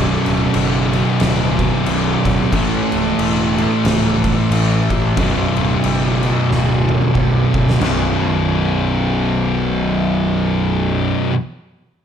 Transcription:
Already playing: B0 B1 F#2 B2
0.26 D1, crash
0.54 F#1, crash
0.92 B1 F#2 B2, crash
1.20 D1, snare, crash
1.59 kick, crash
1.86 B0 B1 F#2 B2, crash
2.25 D1, kick, crash
2.50 A1 A2 E3 A3, kick, crash
2.92 C#1, crash
3.18 E1, crash
3.58 A2 E3 A3, crash
3.84 C#1, snare, crash
4.24 kick, crash
4.50 A1 A2 E3 A3, crash
4.90 A1, kick, crash
5.16 B0 B1 F#2, kick, crash
5.20 B2
5.57 D1, crash
5.84 F#1, crash
6.22 B1 F#2 B2, crash
6.50 D1, snare
6.89 mid tom
7.02 mid tom
7.13 B0 B1 F#2 B2, kick
7.54 D1, kick
7.70 snare
7.79 B0 B1 F#2 B2, snare, floor tom, china

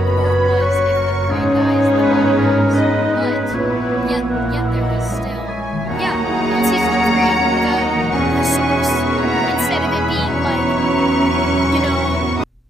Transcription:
Already playing: F#1 F#2 B3 C#4 F#4 B4 C#5 D#5 B5
0.25 C#5
0.59 C#4 F#4 B4 C#5 C#6
0.97 A#4
1.30 G#1 G#2 G#3 C#4 D#4 G#4 B4 C#5
1.66 B3
2.02 B3 B4
2.38 G#4 A#4
2.74 G#3 B3 D#4 B4 D#5
3.13 B3 B4
3.32 C#4 C#5
3.52 A#1 A#2 E3 B3 E4 B4 C#5
3.93 A#3
4.30 E3 A#3 E4 A#4 C#5 F#5
4.68 F#3 A#4 D#5 E5 F#5
5.08 G#3 C#4 C#5 D#5 E5 G#5
5.13 E4
5.49 A#4 C#5
5.72 D#3
5.76 A#3
5.80 C#4
5.85 F#3 A#3 C#4 D#4 F#4 A#4 C#5 F#5 A#5
5.89 D#2 F#4
6.08 F#4
6.25 E4 G#4
6.45 F#4
6.62 C#4 F#4
6.83 A#3
7.01 F#4
7.19 A#3
7.36 C#4 F#4 D#5
7.58 A#3
7.74 D#4 F#4
7.95 E3 A#4
7.99 G#3
8.04 B2
8.08 G#3 C#4 E4 G#4 B4 C#5 C#6
8.13 E2 G#4 G#5
8.32 E4
8.49 D#4 E5
8.69 E4
8.84 B2 B3 C#4 A#4
9.06 G#3
9.20 A#3 F#5 A#5
9.24 E4
9.43 G#3
9.56 B3 E4 G#4 G#5 B5
9.60 B3
9.78 G#3
9.92 E4 G#4
10.10 E3 G#4
10.14 F#3
10.18 B3
10.23 B3 E4 C#5 A#5 C#6
10.27 E2 F#3 C#4 F#4 E5
10.45 E4
10.62 B3 D#4
10.79 E4
10.97 B3 B4
11.16 F#3
11.34 C#4 E4
11.53 F#3
11.69 B3 C#4 F#4 A#4
11.86 F#3
12.04 B3 E4
12.21 G#2 F#4
12.25 B3
12.30 D#4
12.37 G#1 G#2 D#3 B3 D#4 G#4 B4 D#5 B5 D#6

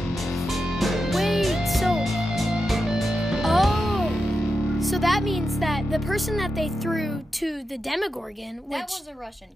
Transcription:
Already playing: F1 F2 C3 F3
0.15 F1 F2 C3 F3, closed hi-hat
0.46 F1 F2 C3 F3 G#3 F4, closed hi-hat
0.78 F1 F2 C3 F3, snare, closed hi-hat
0.83 C5
1.10 F1 F2 C3 F3 C4 D5, closed hi-hat
1.42 G#1 F2 C3 F3 G#3, closed hi-hat
1.47 F5
1.74 A1 A2 E3 A3, kick, closed hi-hat
2.05 A1 A2 E3 A3, closed hi-hat
2.36 A1 A2 E3 A3 C4, closed hi-hat
2.68 A1 A2 E3 A3, kick, cross-stick, closed hi-hat
2.87 D5
3.00 A1 A2 E3 A3 E4, closed hi-hat
3.32 E1 A2 E3 A3 C4 D5, high tom
3.47 floor tom
3.62 D1 D2 A2 A3, kick, floor tom, crash
3.66 D3 F4

